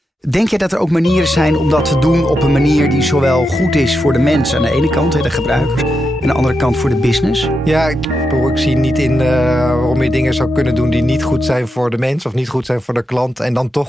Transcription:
1.05 tonewheel organ D#2 C5
1.09 tonewheel organ C#5
1.36 tonewheel organ A#4
1.78 hollow-body jazz guitar A#3 E4 G4, tonewheel organ C5
1.93 tonewheel organ C2
2.36 hollow-body jazz guitar A#3 E4 G4, tonewheel organ A#4
2.58 tonewheel organ F#4
2.66 tonewheel organ G4
2.77 tonewheel organ F2 F#4, hollow-body jazz guitar D#3 G#3 C4
3.23 tonewheel organ F4
3.49 tonewheel organ F2 E4
3.62 tonewheel organ E2
4.04 tonewheel organ E2
4.33 hollow-body jazz guitar D#3 A#3 C#4 G4
4.47 tonewheel organ D#2 C#5
4.78 tonewheel organ A#4
4.91 hollow-body jazz guitar D#3 A#3 C#4 G4
5.20 tonewheel organ C#5
5.33 tonewheel organ A#1 A#4
5.77 hollow-body jazz guitar D#3 A#3 C#4 G4, tonewheel organ A4
6.20 tonewheel organ D#2 G4
6.96 tonewheel organ A#2
7.11 tonewheel organ A#1
7.43 hollow-body jazz guitar D#3 A#3 C#4 G4
8.05 tonewheel organ D#2, hollow-body jazz guitar D#3
8.09 hollow-body jazz guitar A#3, tonewheel organ D#4
8.14 hollow-body jazz guitar C#4 G4

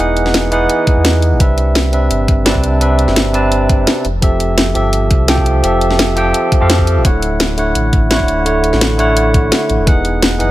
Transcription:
Already playing: tine electric piano E3
0.00 sub bass E1, tine electric piano B3 D#4 G#4 F#5
0.17 closed hi-hat
0.26 snare
0.34 snare, closed hi-hat
0.51 tine electric piano E3 B3 D#4 G#4 F#5, closed hi-hat
0.70 closed hi-hat
0.87 kick, closed hi-hat
0.97 sub bass E2
1.05 snare, closed hi-hat
1.22 closed hi-hat
1.32 sub bass G#1
1.39 sub bass C2, tine electric piano C3 C4 D4 B4 E5, kick, closed hi-hat
1.58 closed hi-hat
1.75 snare, closed hi-hat
1.92 tine electric piano C3 C4 D4 B4 E5, closed hi-hat
2.11 sub bass G1, closed hi-hat
2.28 sub bass G1, kick, closed hi-hat
2.45 tine electric piano C3 C4 D4 B4 A5, snare, closed hi-hat
2.55 sub bass C2, kick
2.64 closed hi-hat
2.80 tine electric piano C3 C4 D4 B4 E5, closed hi-hat
2.99 closed hi-hat
3.08 sub bass G1, snare
3.16 snare, closed hi-hat
3.33 tine electric piano C3 C4 D4 B4 A5, closed hi-hat
3.52 closed hi-hat
3.69 kick, closed hi-hat
3.87 snare, closed hi-hat
4.05 sub bass F1, closed hi-hat
4.14 sub bass F1
4.21 tine electric piano F3 C4 G4 A4 E5, kick, closed hi-hat
4.40 closed hi-hat
4.58 snare, closed hi-hat
4.74 sub bass G1, tine electric piano F3 C4 G4 A4 E5, closed hi-hat
4.93 closed hi-hat
5.11 sub bass C2, kick, closed hi-hat
5.28 tine electric piano F3 C4 G4 A4 G5, snare, closed hi-hat
5.38 kick
5.46 closed hi-hat
5.63 sub bass F1, tine electric piano F3 C4 G4 A4 E5, closed hi-hat
5.81 closed hi-hat
5.91 snare
5.99 snare, closed hi-hat
6.16 tine electric piano F3 C4 G4 A4 G5, closed hi-hat
6.34 closed hi-hat
6.52 kick, closed hi-hat
6.61 sub bass F2, tine electric piano F3 C4 G4 A4 F5
6.70 snare, closed hi-hat
6.79 kick
6.87 closed hi-hat
6.96 sub bass A1
7.04 sub bass D1, tine electric piano D3 A3 E4 C#5 F#5, kick, closed hi-hat
7.22 closed hi-hat
7.40 snare, closed hi-hat
7.57 tine electric piano D3 A3 E4 C#5 F#5, closed hi-hat
7.75 sub bass A1, closed hi-hat
7.93 sub bass A1, kick, closed hi-hat
8.10 tine electric piano D3 A3 E4 C#5 F#5, snare, closed hi-hat
8.20 sub bass D1, kick
8.28 closed hi-hat
8.45 tine electric piano D3 A3 E4 C#5 F#5, closed hi-hat
8.64 closed hi-hat
8.73 sub bass A1, snare
8.81 snare, closed hi-hat
8.98 tine electric piano D3 A3 E4 C#5 F#5, closed hi-hat
9.17 closed hi-hat
9.34 kick, closed hi-hat
9.52 snare, closed hi-hat
9.70 sub bass A1, closed hi-hat
9.79 sub bass E1
9.86 tine electric piano E3 B3 D#4 G#4 F#5, kick, closed hi-hat
10.05 closed hi-hat
10.22 snare, closed hi-hat
10.39 sub bass F#1, tine electric piano E3 B3 D#4 G#4 F#5, closed hi-hat

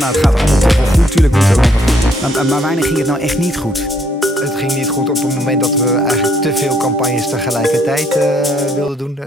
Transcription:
Already playing: ambient pad D4 G4 C5 G5
0.01 open hi-hat, shaker
0.14 marimba A#4, closed hi-hat, shaker
0.24 fm bass G1, marimba A#4, kick, closed hi-hat, shaker
0.38 clap, shaker
0.47 open hi-hat, shaker
0.61 fm bass A#1, marimba C5, closed hi-hat, shaker
0.70 fm bass G1, marimba C5, kick, clap, closed hi-hat, shaker
0.85 shaker
0.94 fm bass G1, kick, open hi-hat, shaker
1.08 closed hi-hat, shaker
1.17 kick, closed hi-hat, shaker
1.32 fm bass G2, shaker
1.41 open hi-hat, shaker
1.55 fm bass A#1, closed hi-hat, shaker
1.64 kick, clap, closed hi-hat, shaker
1.79 shaker
1.88 snare, open hi-hat, shaker
2.02 fm bass A#1, closed hi-hat, shaker
2.11 ambient pad D4, crash, shaker
2.34 marimba G4, ambient pad G4, shaker
2.49 marimba G4, shaker
2.57 ambient pad D5, shaker
2.82 marimba G4, shaker
2.96 marimba G4, ambient pad G5, shaker
3.05 shaker
3.28 shaker
3.43 shaker
3.53 shaker
3.75 shaker
3.90 shaker
3.99 shaker
4.22 marimba G4, shaker
4.36 marimba G4, shaker
4.46 shaker
4.69 shaker
4.83 shaker
4.92 shaker
5.16 shaker
5.30 shaker
5.40 shaker
5.63 shaker
5.77 shaker
5.87 shaker
6.10 marimba G4, shaker
6.24 marimba G4, shaker
6.33 shaker
6.57 shaker
6.71 shaker
6.80 shaker
7.04 shaker
7.18 shaker
7.27 shaker
7.50 shaker
7.64 marimba A#4, shaker
7.74 marimba A#4, shaker
7.97 shaker
8.11 marimba C5, shaker
8.21 marimba C5, shaker
8.45 shaker
8.58 shaker
8.68 shaker

